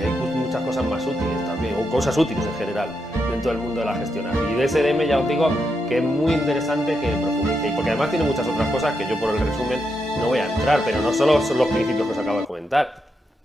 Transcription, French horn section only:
X:1
M:4/4
L:1/8
Q:1/4=77
K:Dm
V:1 name="French horn section"
C4 A,3 z | B,4 F3 E | D4 A,3 z | A,4 E3 D |]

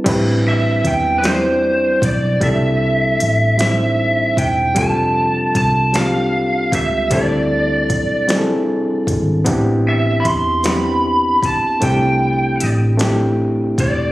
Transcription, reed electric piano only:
X:1
M:6/8
L:1/8
Q:3/8=51
K:Am
V:1 name="Reed electric piano"
[G,CDEB]2 z [G,CDEcd]2 z | [G,CDEA]2 z [G,CD^DEc]2 z | [G,CDFA]2 z [G,CDFG]2 z | [G,CDEA]2 z [G,CDE^GA]2 z |
[B,CDEG]2 z [B,CDEG]2 z | [A,CDEG]2 z [A,CDEG]2 z |]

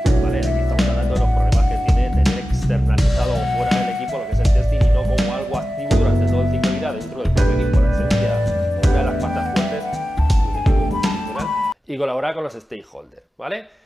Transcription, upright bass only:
X:1
M:4/4
L:1/16
Q:"Swing 16ths" 1/4=82
K:Bm
V:1 name="Upright bass" clef=bass
B,,,6 A,,,2 z2 E,, C,, z B,,, =C,,2 | B,,,4 z3 A,,,4- A,,, z4 | F,,,4 z3 E,,, B,,,3 =C,, A,,,2 ^E,,2 | E,,4 z3 D,, z2 E,,2 z4 |]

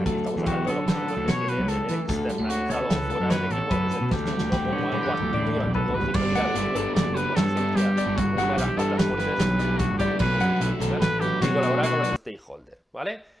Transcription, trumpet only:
X:1
M:5/4
L:1/8
Q:1/4=148
K:Edor
V:1 name="Trumpet"
z2 F A3 c B A2 | z2 F A3 B A3 | G8 A B | d4 d B A2 G2 |
F2 G A B4 F G | B3 z B G F2 F2 |]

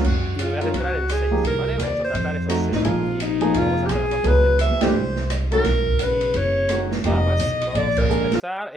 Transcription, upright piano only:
X:1
M:4/4
L:1/8
Q:"Swing" 1/4=172
K:F#
V:1 name="Upright piano"
z3 [D,G,CE] z3 [E,A,D=G] | z6 [=A,=C_E_G] z | [E,A,DG] z2 [E,A,DG]3 z2 | [F,B,=EG]3 [=E,=A,=D=G] z3 [_E,^G,C_G] |
z6 [D,G,CF] z | [=F,A,D=G] z4 z [^G,A,=D^G]2 |]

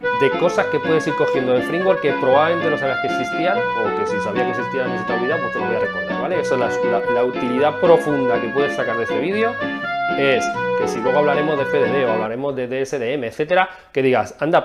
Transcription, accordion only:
X:1
M:7/8
L:1/16
Q:1/4=120
K:none
V:1 name="Accordion"
B2 A/2 ^G/2 A B2 ^c2 B2 c2 d2 | ^c/2 B/2 c B2 c2 d2 ^e6 | B2 A2 B2 ^c2 B2 c2 d2 | ^c2 B2 d2 c2 B6 |
B3/2 B/2 A2 B2 ^c2 B2 c2 d2 | ^c2 B2 c2 d2 ^e6 | B2 A/2 ^G/2 A B2 ^c2 B2 c2 B2 |]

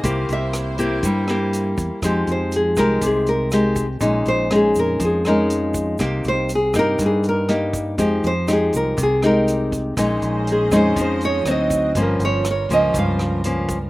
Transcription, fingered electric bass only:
X:1
M:4/4
L:1/16
Q:1/4=121
K:Fm
V:1 name="Fingered electric bass" clef=bass
C,,2 C,,6 G,,6 =E,, z | F,,2 F,,4 C,,2 C,,8 | B,,,2 B,,,4 F,,2 F,,8 | C,,2 C,,4 G,,2 G,,8 |
F,,2 F,,4 C,,2 C,,8 | B,,,2 B,,,4 F,,2 F,,4 =D,,4 | G,,,2 G,,,4 D,,2 D,,8 |]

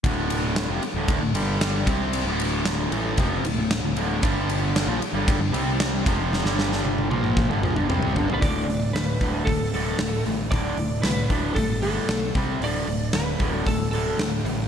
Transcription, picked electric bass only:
X:1
M:4/4
L:1/16
Q:1/4=114
K:G
V:1 name="Picked electric bass" clef=bass
D,,,4- D,,, =F,,, z D,,,2 D,,, G,,,4 C,,2- | C,, D,,,4- D,,, A,,,2 =F,,,2 D,,, D,,,2 D,,, D,,,2 | G,,,4- G,,, _B,,, z G,,,2 G,,, C,,4 =F,,,2- | =F,,, G,,,4- G,,, _B,,,3 G,,, B,,, G,,, C,,2 G,,, B,,, |
D,,,2 D,,,2 D,,,2 D,,,2 D,,,2 D,,,2 D,,,2 A,,,2 | D,,,2 D,,,2 C,,2 D,,,2 G,,,4 B,,,2 C,,2 | D,,,2 D,,,2 D,,,2 D,,,2 D,,,2 D,,,2 D,,,2 A,,,2 |]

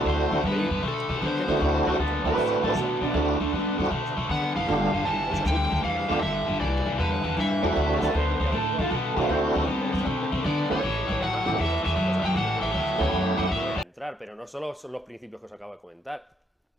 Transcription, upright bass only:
X:1
M:4/4
L:1/8
Q:"Swing" 1/4=156
K:Dmix
V:1 name="Upright bass" clef=bass
D,, D,, G,, G,, B,, B,, D, D, | D,, D,, D,, D,, A,, A,, B,, B,, | D,, D,, G,, G,, B,, B,, D, F,,, | G,,, G,,, G,,, G,,, D,, D,, E,, E,, |
G,,, G,,, C,, C,, E,, E,, G,, E,, | D,, D,, D,, D,, A,, A,, B,, B,, | D,, D,, G,, G,, B,, B,, D, D, | A,,, A,,, A,,, A,,, E,, E,, F,, F,, |
A,,, A,,, D,, D,, F,, F,, A,, A,, |]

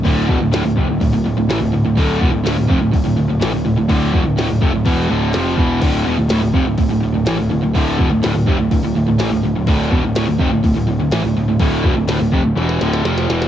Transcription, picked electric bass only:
X:1
M:4/4
L:1/16
Q:1/4=125
K:Dm
V:1 name="Picked electric bass" clef=bass
D,,,2 E,,, D,,, D,,, D,,, F,,, D,,, D,,, D,,, D,,, D,,, A,,, D,,, D,,, D,,, | D,,,2 E,,, D,,, D,,, D,,, F,,, D,,, D,,, D,,, D,,, D,,, A,,, D,,, D,,, D,,, | D,,,2 E,,, D,,, D,,, D,,, F,,, D,,, E,,,2 D,,,2 F,,,2 E,,,2 | D,,,2 E,,, D,,, D,,, D,,, F,,, D,,, D,,, D,,, D,,, D,,, A,,, D,,, D,,, D,,, |
D,,,2 E,,, D,,, D,,, D,,, F,,, D,,, D,,, D,,, D,,, D,,, A,,, D,,, D,,, D,,, | D,,,2 E,,, D,,, D,,, D,,, F,,, D,,, D,,, D,,, D,,, D,,, A,,, D,,, D,,, D,,, | D,,,2 E,,, D,,, D,,, D,,, F,,, D,,, E,,,2 D,,,2 F,,,2 E,,,2 |]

